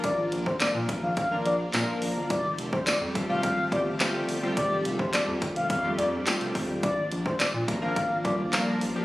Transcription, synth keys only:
\new Staff \with { instrumentName = "Synth keys" } { \time 4/4 \key bes \major \tempo 4 = 106 <f bes d' f' bes'>8 r8 <f bes d' f' bes'>8. r8 <f bes d' f' bes'>8 r16 <f bes d' f' bes'>4 | r4. <g a c' f' g'>16 <g a c' f' g'>8 r16 <g a c' f' g'>16 r16 <g a c' f' g'>8 r16 <g a c' f' g'>16~ | <g a c' f' g'>8 r8 <g a c' f' g'>8. r8 <g a c' f' g'>8 r16 <g a c' f' g'>4 | r4. <f bes d' f' bes'>16 <f bes d' f' bes'>8 r16 <f bes d' f' g'>16 r16 <f bes d' f' bes'>8 r16 <f bes d' f' g'>16 | }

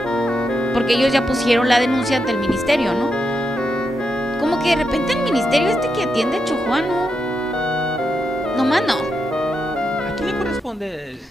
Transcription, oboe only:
\new Staff \with { instrumentName = "Oboe" } { \time 3/4 \key bes \minor \tempo 4 = 68 bes'16 ges'16 aes'8 ges'8. ees'16 f'16 a'16 c''8 | bes'8 aes'8 ges'8 aes'8 bes'8 des''8 | \key dis \minor eis''8 dis''8 cis''8 b'16 ais'16 b'8 fis''8 | eis''8 ees''8 cis''16 eis''16 ees''16 ges''16 eis''16 b'16 gis'16 b'16 | }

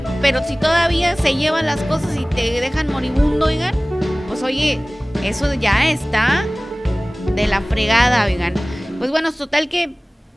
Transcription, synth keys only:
\new Staff \with { instrumentName = "Synth keys" } { \time 4/4 \key b \minor \tempo 4 = 106 e''4 d''4 d''4. r8 | r4 a'8 b'16 a'4 fis'8. d'8~ | d'4 r2 a'8 b'16 a'16~ | a'8. fis'8. cis''4. r4 | }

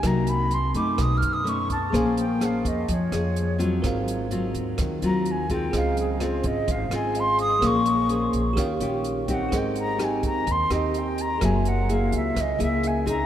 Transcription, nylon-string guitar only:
\new Staff \with { instrumentName = "Nylon-string guitar" } { \time 4/4 \key aes \major \tempo 4 = 127 << { <ges bes ees'>4 r8 <a des' ees'>4. <a cis' dis'>8 r8 | <des' aes' c''>8 r8 <des' aes' c''>4 r8 <des' aes'>4 <ges c' f'>8~ | <ges c' f'>4 <ges c' f'>4. <ges c' f'>4 <aes c' f'>8~ | <aes c' f'>4 <aes c' f'>4. <aes c' f'>4. |
<des' aes'>8 r8 <des' aes' c''>8 r8 <des' f' g'>8 <des' f' g'>4 <c' ees' g'>8~ | <c' ees' g'>4 <c' ees' g'>4 r8 <c' ees' g'>4. | <bes fes' aes'>4 <bes fes' aes'>4 r8 <bes fes' aes'>4 <c' ees' aes'>8 | } \\ { c2 b,2 | bes2 f2 | aes,2 ees2 | des2 aes,2 |
bes2 ees2 | aes2 ees2 | ges2 des2 | } >> }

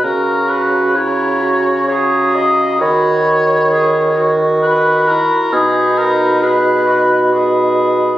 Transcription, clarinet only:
\new Staff \with { instrumentName = "Clarinet" } { \time 3/4 \key b \major \tempo 4 = 66 fis'4 e'8 fis'8 gis'4 | fis'8 r8 gis'8 fis'4. | dis'4 gis'8 fis'8 gis'4 | }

